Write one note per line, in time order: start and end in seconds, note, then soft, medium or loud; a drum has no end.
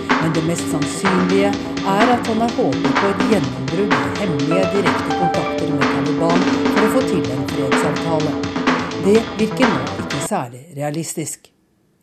0.00 0.24 E1 loud
0.00 10.26 E3 medium
0.00 10.26 B3 medium
0.00 10.26 C#4 medium
0.00 3.42 G4 medium
0.10 0.15 E3 medium
0.10 snare loud
0.10 clap loud
0.10 ride medium
0.23 0.40 B1 medium
0.23 0.32 E3 loud
0.23 kick loud
0.34 0.41 E2 loud
0.34 ride medium
0.46 0.77 E1 medium
0.46 0.56 A2 medium
0.58 0.68 G2 loud
0.58 ride medium
0.71 0.80 E2 loud
0.82 1.13 E1 medium
0.82 0.89 E2 loud
0.82 ride medium
0.94 0.98 E3 medium
1.06 1.16 E3 loud
1.06 kick medium
1.06 clap loud
1.06 ride medium
1.18 1.35 E1 medium
1.18 1.24 E2 loud
1.18 snare soft
1.29 1.39 A2 medium
1.29 ride medium
1.41 1.50 E1 loud
1.41 1.51 G2 loud
1.53 1.63 E2 loud
1.53 kick loud
1.53 ride medium
1.65 1.72 E2 loud
1.77 2.15 E1 loud
1.77 1.81 E3 medium
1.77 ride medium
1.89 1.99 E3 loud
2.01 2.07 E2 loud
2.01 snare loud
2.01 clap loud
2.01 ride medium
2.13 2.30 B1 medium
2.13 2.22 A2 medium
2.13 kick loud
2.25 2.35 G2 loud
2.25 ride medium
2.37 2.67 E1 medium
2.37 2.46 E2 loud
2.48 2.55 E2 loud
2.48 ride medium
2.61 2.64 E3 medium
2.72 3.03 E1 loud
2.72 2.82 E3 loud
2.72 ride medium
2.84 2.91 E2 loud
2.84 snare loud
2.96 3.06 A2 medium
2.96 clap loud
2.96 ride medium
3.08 3.26 E1 medium
3.08 3.18 G2 loud
3.20 3.30 E2 loud
3.20 snare loud
3.32 3.63 B1 medium
3.32 3.38 E2 loud
3.32 ride medium
3.43 3.50 E2 loud
3.43 10.26 A4 medium
3.43 kick loud
3.43 ride medium
3.56 3.60 E3 medium
3.67 4.05 E1 medium
3.67 3.78 E3 loud
3.67 ride medium
3.80 3.86 E2 loud
3.91 4.01 A2 medium
3.91 snare loud
3.91 clap loud
3.91 ride medium
4.03 4.21 B1 medium
4.03 4.13 G2 loud
4.03 kick loud
4.15 4.25 E2 loud
4.15 ride medium
4.27 4.58 E1 medium
4.27 4.34 E2 loud
4.39 4.43 E3 medium
4.39 ride medium
4.51 4.61 E3 loud
4.51 4.59 E5 medium
4.63 4.94 E1 medium
4.63 4.69 E2 loud
4.63 4.71 E5 medium
4.63 kick medium
4.63 ride medium
4.75 4.85 A2 medium
4.75 snare soft
4.86 4.97 G2 loud
4.86 snare loud
4.86 clap loud
4.86 ride medium
4.99 5.16 E1 medium
4.99 5.09 E2 loud
4.99 ride soft
5.10 5.17 E2 loud
5.10 5.18 G5 medium
5.10 ride medium
5.22 5.31 E1 loud
5.22 5.26 E3 medium
5.22 5.30 G5 medium
5.34 5.44 E3 loud
5.34 5.42 D5 medium
5.34 kick loud
5.34 ride medium
5.46 5.53 E2 loud
5.46 5.54 D5 medium
5.58 5.96 E1 loud
5.58 5.68 A2 medium
5.58 ride medium
5.71 5.80 G2 loud
5.82 5.92 E2 loud
5.82 snare loud
5.82 clap loud
5.82 ride medium
5.94 6.11 B1 medium
5.94 6.01 E2 loud
5.94 kick loud
6.06 6.10 E3 medium
6.06 ride medium
6.18 6.48 E1 medium
6.18 6.27 E3 loud
6.29 6.36 E2 loud
6.29 snare medium
6.29 ride medium
6.35 snare medium
6.35 ride medium
6.42 6.51 A2 medium
6.42 snare medium
6.42 ride medium
6.47 snare medium
6.47 ride medium
6.53 6.84 E1 medium
6.53 6.63 G2 loud
6.53 ride medium
6.65 6.75 E2 loud
6.65 snare loud
6.77 6.84 E2 loud
6.77 clap loud
6.77 ride medium
6.89 7.07 E1 medium
6.89 6.93 E3 medium
7.01 7.11 E3 loud
7.01 kick loud
7.01 ride medium
7.13 7.21 E1 loud
7.13 7.20 E2 loud
7.24 7.35 A2 medium
7.24 kick loud
7.24 ride medium
7.37 7.47 G2 loud
7.48 7.86 E1 loud
7.48 7.59 E2 loud
7.48 ride medium
7.61 7.67 E2 loud
7.72 7.76 E3 medium
7.72 snare loud
7.72 clap loud
7.72 ride medium
7.84 8.02 B1 medium
7.84 7.94 E3 loud
7.84 kick loud
7.96 8.03 E2 loud
7.96 ride medium
8.08 8.39 E1 medium
8.08 8.18 A2 medium
8.20 8.30 G2 loud
8.20 ride medium
8.32 8.42 E2 loud
8.43 8.75 E1 medium
8.43 8.51 E2 loud
8.43 kick medium
8.43 ride medium
8.56 8.60 E3 medium
8.56 snare soft
8.67 8.78 E3 loud
8.67 snare loud
8.67 clap loud
8.67 ride medium
8.79 8.97 E1 medium
8.79 8.86 E2 loud
8.79 ride soft
8.91 9.02 A2 medium
8.91 ride medium
9.03 9.12 E1 loud
9.03 9.13 G2 loud
9.15 9.25 E2 loud
9.15 kick loud
9.15 ride medium
9.27 9.34 E2 loud
9.39 9.76 E1 loud
9.39 9.43 E3 medium
9.39 ride medium
9.51 9.61 E3 loud
9.63 9.69 E2 loud
9.63 snare loud
9.63 clap loud
9.63 ride medium
9.75 9.92 B1 medium
9.75 9.84 A2 medium
9.75 kick loud
9.86 9.96 G2 loud
9.86 ride medium
9.99 10.26 E1 medium
9.99 10.08 E2 loud
10.10 10.17 E2 loud
10.10 ride medium
10.10 swell medium
10.22 10.26 E3 medium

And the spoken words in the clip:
men det mest sannsynlige er at han har håpet på et gjennombrudd i hemmelige, direkte kontakter med Taliban for å få til en fredsavtale. Det virker nå ikke særlig realistisk.